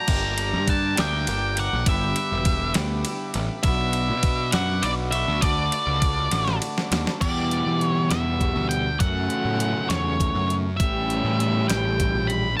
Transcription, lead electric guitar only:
Already playing: A#5
0.70 A5
1.00 G5
1.60 F#5
1.89 E5
3.63 E5
4.52 F#5
4.82 D5
5.11 E5
5.41 D5
7.21 D5
7.84 C#5
8.10 E5
8.69 G5
9.00 F#5
9.89 C#5
10.77 E5
11.68 G5
12.27 B5
12.57 A5

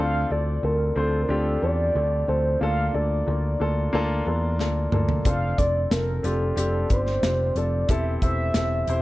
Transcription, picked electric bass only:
Already playing: D2
0.31 D2
0.63 D2
0.96 D2
1.29 D2
1.62 E2
1.95 D2
2.28 D2
2.61 D2
2.94 D2
3.28 D2
3.60 D2
3.94 D2
4.27 E2
4.59 D2
4.92 D2
5.26 F1
5.58 F1
5.91 F1
6.24 F1
6.57 F1
6.90 G1
7.23 F1
7.55 F1
7.89 E1
8.22 E1
8.55 E1
8.88 E1

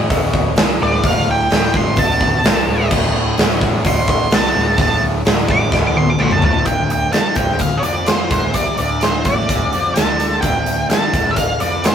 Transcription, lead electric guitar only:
0.83 D5
1.06 F5
1.31 G5
1.77 C6
1.99 A5
3.87 C6
4.10 C6
4.34 A5
4.81 A5
5.51 D6
5.87 D6
5.98 C6
6.10 D6
6.20 A5 C6
6.32 A5
6.45 A5
6.66 G5
6.92 G5
7.13 A5
7.37 G5
7.61 F5
7.77 C#5
7.84 D5
8.07 C5
8.32 C5
8.54 D5
8.79 D5
9.03 C5
9.25 D5
9.94 A5
10.41 G5
10.90 A5
11.31 E5
11.36 F5
11.61 D5
11.85 C5

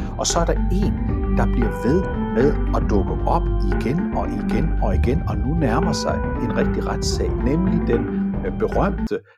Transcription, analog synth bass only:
Already playing: D1
0.30 G1
0.97 G1
1.09 G1
2.03 D1
2.40 G1
3.08 G1
3.19 G1
4.13 D1
4.51 G1
4.92 D2
5.04 D1
5.18 F1
5.30 A1
6.24 E1
6.61 A1
7.29 A1
7.40 A1
8.34 E1
8.72 A1

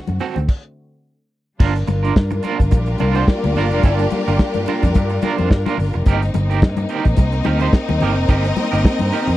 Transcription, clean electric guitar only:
0.09 muted clean electric guitar stroke
0.20 C4 F#4 A4
0.36 muted clean electric guitar stroke
1.60 D4 F4 A#4
1.87 muted clean electric guitar stroke
2.03 D4 F4 A#4
2.31 muted clean electric guitar stroke
2.43 D4 F4 A#4
2.59 muted clean electric guitar stroke
2.71 muted clean electric guitar stroke
2.88 muted clean electric guitar stroke
3.00 D4 F4 A#4
3.16 D4 F4 C5
3.44 muted clean electric guitar stroke
3.57 D4 F4 A#4
3.72 D4 F4 A#4
3.84 D4 F4 A#4
4.00 muted clean electric guitar stroke
4.12 muted clean electric guitar stroke
4.28 D4 F4 A#4
4.56 muted clean electric guitar stroke
4.68 D4 F4 A#4
4.84 muted clean electric guitar stroke
4.96 muted clean electric guitar stroke
5.11 muted clean electric guitar stroke
5.23 D4 F4 A#4
5.38 D4 F4 C5
5.50 muted clean electric guitar stroke
5.66 D4 F4 A#4
5.94 muted clean electric guitar stroke
6.07 D#4 G4 A#4
6.22 muted clean electric guitar stroke
6.34 muted clean electric guitar stroke
6.50 D#4 G4 A#4
6.78 muted clean electric guitar stroke
6.89 D#4 G4 A#4
7.06 muted clean electric guitar stroke
7.18 muted clean electric guitar stroke
7.33 muted clean electric guitar stroke
7.45 D#4 G4 A#4
7.62 D#4 G4 C5
7.89 muted clean electric guitar stroke
8.02 D#4 G4 A#4
8.17 muted clean electric guitar stroke
8.29 D#4 G4 A#4
8.45 muted clean electric guitar stroke
8.57 muted clean electric guitar stroke
8.72 D#4 G4 A#4
9.00 muted clean electric guitar stroke
9.13 D#4 G4 A#4
9.28 muted clean electric guitar stroke

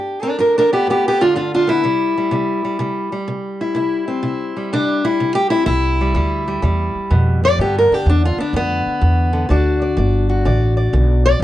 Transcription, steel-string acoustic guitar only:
Already playing: G2 G4
0.23 D4 A#4
0.39 G2 D4 A#4
0.58 D4 A#4
0.73 B3 G4
0.87 G2 B3 G4
1.08 B3 G4
1.21 D3 D4 F4
1.35 G2 D4 F4
1.54 D4 F4
1.67 B3 E4
1.84 C3 G3
2.18 G3
2.31 C3 G3
2.65 G3
2.79 C3 G3
3.12 G3
3.28 C3
3.61 E4
3.75 C3 E4
4.08 C4
4.23 C3 E4
4.57 G3
4.73 C3 D4
5.05 G3 E4
5.20 C3
5.35 G4
5.50 C4 E4
5.66 C3 E4
6.01 G3
6.15 C3 G3
6.48 G3
6.62 C3 G3
7.11 B2
7.44 A2 D5
7.59 G2 D3 B3 D4 G4
7.78 A#4
7.92 D4 G4
8.07 G2 D4
8.25 F4
8.38 B3 D4
8.54 G2 B3
9.01 G2
9.33 D3
9.49 D3 D4 F#4 D5
9.82 D5
9.97 D3 D5
10.29 F#4
10.45 D3 D5
10.77 D5
10.93 D3
11.26 D5

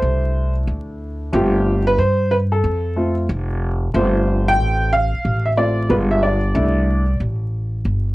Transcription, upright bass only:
0.02 C2
0.67 D2
1.33 G1
1.98 G2
2.64 F2
3.29 F1
3.94 G1
4.59 A1
5.13 muted upright bass stroke
5.25 A1
5.90 G1
6.55 C2
7.20 A1
7.85 G1

